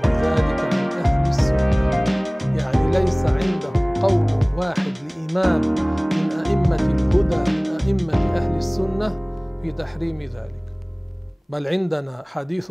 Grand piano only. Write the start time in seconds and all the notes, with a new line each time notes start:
0.04 D#2 G3 A#3 C#4 F4
0.37 D#2 G3 A#3 C#4 F4
1.39 G3 A#3 C4 D#4
2.74 F2 G#3 C4 D#4 G4
5.43 D#2 G3 A#3 C#4 F4
5.77 D#2 G3 A#3 C#4 F4
6.78 G3 A#3 C4 D#4
8.13 G3 G#3 C4 D#4